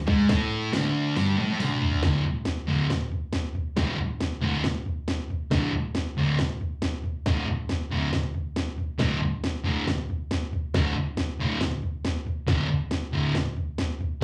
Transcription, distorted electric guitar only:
0.06 G#2 G#3
0.29 A2 A3
0.74 D2 D3
1.17 G2 G3
1.37 A2 A3
1.59 D2 D3
2.03 D2 A2 D3
2.67 D2 A2 D3
3.77 D2 A2 D3
4.42 D2 A2 D3
5.51 D2 A2 D3
6.18 D2 A2 D3
7.26 D2 A2 D3
7.91 D2 A2 D3
8.98 D2 A2 D3
9.64 D2 A2 D3
10.75 D2 A2 D3
11.40 D2 A2 D3
12.47 D2 A2 D3
13.13 D2 A2 D3

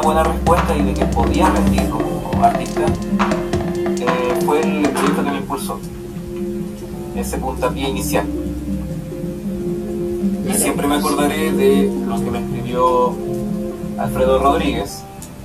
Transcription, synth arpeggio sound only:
0.03 G3
0.25 F3
0.47 F4
0.58 F3
0.80 G3
1.01 F3
1.23 F4
1.34 F3
1.56 G3
1.78 F3
2.00 F4
2.11 F3
2.33 G3
2.55 F3
2.77 F4
2.88 F3
3.10 G3
3.31 F3
3.53 F4
3.64 F3
3.86 G3
4.08 F3
4.30 F4
4.41 F3
4.63 G3
4.85 C4
5.06 F3
5.17 C4
5.39 F3
5.61 G3
5.83 F3
6.05 F4
6.16 F3
6.38 G3
6.60 F3
6.81 F4
6.92 F3
7.14 G3
7.36 F3
7.58 F4
7.69 F3
7.91 G3
8.13 F3
8.35 F4
8.46 F3
8.68 G3
8.90 F3
9.12 F4
9.23 F3
9.44 G3
9.66 F3
9.88 F4
9.99 F3
10.21 G3
10.43 F3
10.65 F4
10.76 F3
10.98 G3
11.19 F3
11.41 F4
11.52 F3
11.74 G3
11.96 C4
12.07 F4
12.18 C3
12.29 F2
12.51 C3
12.73 F3
12.95 F4
13.06 F3
13.28 C3
13.49 F3
13.71 F4
13.82 F3
14.04 C3
14.26 F3
14.48 F4
14.59 F3

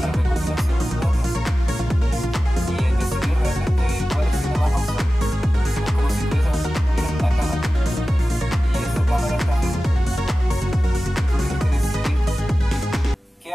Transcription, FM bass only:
0.03 D#2
0.25 D#1
0.36 D#2
0.47 D#2
0.80 A#1
0.91 A#1
1.13 A#1
1.24 A#1
1.35 A#1
1.68 A#1
1.79 A#1
2.01 A#2
2.12 A#1
2.23 A#1
2.56 F2
2.67 F2
2.89 F#1
3.00 F#1
3.11 F#1
3.45 F#1
3.56 F#1
3.78 F#2
3.89 F#1
4.00 F#1
4.33 C#2
4.44 C#2
4.66 G#1
4.77 G#1
4.88 G#1
5.21 G#1
5.32 G#1
5.54 G#2
5.65 G#1
5.76 G#1
6.09 G#2
6.20 G#1
6.43 D#2
6.54 D#2
6.65 D#2
6.98 D#2
7.09 D#2
7.31 D#1
7.42 D#2
7.53 D#2
7.86 A#1
7.97 A#1
8.19 A#1
8.30 A#1
8.41 A#1
8.74 A#1
8.85 A#1
9.07 A#2
9.18 A#1
9.29 A#1
9.62 F2
9.74 F2
9.96 F#1
10.07 F#1
10.18 F#1
10.51 F#1
10.62 F#1
10.84 F#2
10.95 F#1
11.06 F#1
11.39 C#2
11.50 C#2
11.72 G#1
11.83 G#1
11.94 G#1
12.27 G#1
12.38 G#1
12.60 G#1
12.71 G#1
12.82 G#2

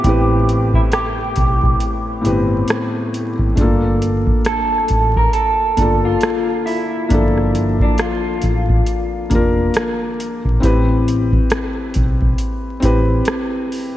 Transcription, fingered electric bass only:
0.05 A1
1.38 B1
2.26 G1
3.40 G#1
3.57 G1
4.91 A1
5.78 G1
7.11 G1
8.44 A1
9.31 F1
10.46 A#1
10.64 A1
11.96 B1
12.83 A1

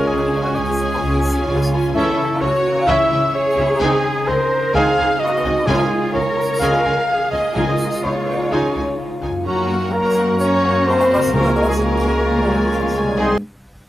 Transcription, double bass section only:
0.08 C#2
0.55 C#2
1.01 C#2
1.48 C#2
1.94 C#2
2.41 C#2
2.88 C#2
3.11 C#2
3.57 C#2
3.81 C#2
4.28 C#2
4.74 C#2
4.98 C#2
5.45 C#2
5.68 C#2
6.15 C#2
6.61 C#2
6.85 C#2
7.32 C#2
7.55 C#2
8.04 C#2
8.52 C#2
8.76 C#2
9.22 C#2
9.45 F#2
11.33 C#2
13.20 C2

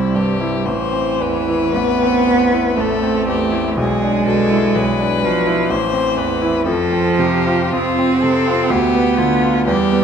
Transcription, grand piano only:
Already playing: C2 C4
0.15 G2
0.40 E4
0.66 A1
0.92 C4
1.20 E2
1.48 E4
1.75 A1
2.02 C4
2.27 E2
2.52 E4
2.77 A1
3.03 C4
3.27 E2
3.52 E4
3.77 B1
4.02 D4
4.27 B2
4.50 E4
4.75 B1
4.99 D4
5.23 B2
5.47 E4
5.70 A1
5.93 C4
6.17 E2
6.41 E4
6.66 F2
6.93 C4
7.19 C3
7.47 F4
7.73 F2
7.99 C4
8.24 C3
8.47 F4
8.70 D2
8.95 B3
9.18 D3
9.43 F4
9.67 E2
9.92 B3

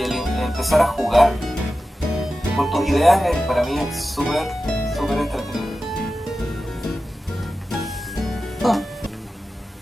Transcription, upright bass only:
Already playing: B1
0.25 C#2
0.69 D2
0.96 muted upright bass stroke
1.12 B1
1.56 C#2
1.83 muted upright bass stroke
2.00 D#2
2.43 F#2
2.88 E2
3.32 D2
3.76 C#2
4.20 B1
4.63 A1
5.51 E1
6.38 A#1
7.27 F#2
8.15 B1
9.02 F#1

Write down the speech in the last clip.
el empezar a jugar con tus ideas, eh, para mí es súper, súper entretenido. Oh.